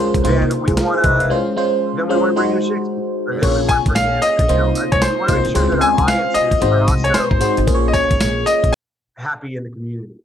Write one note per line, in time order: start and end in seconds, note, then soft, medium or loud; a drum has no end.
0.00 0.26 G#3 medium
0.00 0.27 C#4 medium
0.00 0.24 F4 medium
0.00 0.26 A#4 medium
0.00 0.24 C5 medium
0.14 0.22 C#2 medium
0.14 kick medium
0.14 closed hi-hat medium
0.24 0.38 C2 loud
0.24 1.16 A#3 medium
0.24 1.17 D#4 medium
0.24 0.51 F4 medium
0.24 0.51 C5 medium
0.24 closed hi-hat medium
0.42 0.49 C3 medium
0.51 closed hi-hat medium
0.67 0.76 C2 medium
0.67 0.77 F4 medium
0.67 0.77 G#4 medium
0.67 kick medium
0.67 closed hi-hat medium
0.77 0.93 A#4 medium
0.77 snare loud
0.77 closed hi-hat medium
0.94 1.04 G#4 medium
0.94 1.03 C5 medium
1.04 1.17 C2 loud
1.04 1.20 C5 medium
1.04 1.20 D#5 medium
1.04 kick loud
1.04 closed hi-hat medium
1.20 1.29 C2 medium
1.20 1.46 F5 medium
1.20 closed hi-hat medium
1.30 1.54 G#3 medium
1.30 1.54 C#4 medium
1.30 1.54 F4 medium
1.30 1.54 C5 medium
1.56 2.04 G#3 medium
1.56 2.04 C#4 medium
1.56 2.04 F4 medium
1.56 2.04 C5 loud
2.09 2.35 G#3 medium
2.09 2.37 C#4 medium
2.09 2.37 F4 medium
2.09 2.36 C5 medium
2.36 3.29 G#3 medium
2.36 3.29 D#4 medium
2.36 3.29 F#4 medium
2.36 3.29 C5 medium
3.42 3.77 A#1 loud
3.42 4.35 A#3 medium
3.42 4.35 C#4 medium
3.42 4.35 F4 medium
3.42 4.35 G#4 medium
3.42 4.36 C#5 loud
3.42 kick loud
3.42 closed hi-hat medium
3.42 crash medium
3.42 tambourine medium
3.69 3.75 G#5 loud
3.69 kick medium
3.69 closed hi-hat medium
3.69 tambourine medium
3.86 3.96 G#1 medium
3.86 kick medium
3.86 closed hi-hat medium
3.95 4.17 A#1 medium
3.95 4.20 F5 loud
3.95 snare loud
3.95 closed hi-hat medium
3.95 tambourine medium
4.22 4.94 D#5 loud
4.22 closed hi-hat medium
4.22 tambourine medium
4.39 4.47 A#1 medium
4.39 kick medium
4.39 closed hi-hat medium
4.48 4.70 C2 loud
4.48 5.19 A#3 medium
4.48 5.19 C4 medium
4.48 5.20 D#4 medium
4.48 5.20 F4 medium
4.48 5.20 C5 medium
4.48 closed hi-hat medium
4.75 closed hi-hat medium
4.75 tambourine medium
4.92 5.00 C2 loud
4.92 5.02 C#5 medium
4.92 kick loud
4.92 closed hi-hat medium
5.02 5.42 C5 medium
5.02 snare loud
5.02 closed hi-hat medium
5.02 tambourine loud
5.28 5.42 C2 medium
5.28 5.52 A#3 medium
5.28 5.52 C4 medium
5.28 5.52 D#4 medium
5.28 5.52 F4 medium
5.28 5.53 C5 medium
5.28 kick loud
5.28 closed hi-hat medium
5.28 tambourine medium
5.45 5.53 C2 loud
5.45 closed hi-hat soft
5.54 5.69 C#2 loud
5.54 6.47 G#3 medium
5.54 6.47 C4 medium
5.54 6.48 C#4 medium
5.54 6.48 F4 medium
5.54 6.48 C5 loud
5.54 closed hi-hat medium
5.54 tambourine medium
5.72 5.80 C#2 loud
5.81 6.09 G#5 loud
5.81 closed hi-hat medium
5.81 tambourine medium
5.98 6.06 C2 medium
5.98 kick loud
5.98 closed hi-hat medium
6.08 6.35 F5 medium
6.08 snare loud
6.08 closed hi-hat medium
6.08 tambourine medium
6.34 7.06 D#5 loud
6.34 muted upright bass stroke soft
6.34 closed hi-hat medium
6.34 tambourine medium
6.51 6.59 A#1 medium
6.51 kick medium
6.51 closed hi-hat medium
6.61 6.83 G#1 loud
6.61 7.32 G#3 medium
6.61 7.32 C4 medium
6.61 7.32 D#4 medium
6.61 7.32 F#4 medium
6.61 7.32 C5 medium
6.61 closed hi-hat medium
6.88 7.09 C2 loud
6.88 kick loud
6.88 closed hi-hat medium
6.88 tambourine medium
7.04 7.15 C#5 medium
7.04 closed hi-hat medium
7.14 7.54 C5 medium
7.14 muted upright bass stroke medium
7.14 snare loud
7.14 closed hi-hat medium
7.14 tambourine medium
7.31 7.39 G#1 loud
7.31 kick loud
7.40 7.64 G#3 medium
7.40 7.64 C4 medium
7.40 7.65 D#4 medium
7.40 7.65 F#4 medium
7.40 7.65 C5 medium
7.40 closed hi-hat medium
7.40 tambourine medium
7.57 7.68 G#1 loud
7.57 closed hi-hat soft
7.67 8.02 A#1 loud
7.67 8.60 A#3 medium
7.67 8.60 C#4 medium
7.67 8.60 F4 medium
7.67 8.60 G#4 medium
7.67 7.76 C5 medium
7.67 kick loud
7.67 closed hi-hat medium
7.67 tambourine medium
7.75 8.64 C#5 loud
7.88 7.94 D#5 medium
7.93 8.43 C#5 medium
7.93 kick medium
7.93 closed hi-hat medium
7.93 tambourine medium
8.11 8.19 G#1 medium
8.11 kick medium
8.11 closed hi-hat medium
8.20 8.42 A#1 medium
8.20 snare loud
8.20 closed hi-hat medium
8.20 tambourine medium
8.46 8.74 D#5 medium
8.46 closed hi-hat medium
8.46 tambourine medium
8.64 8.72 A#1 medium
8.64 kick medium
8.64 closed hi-hat medium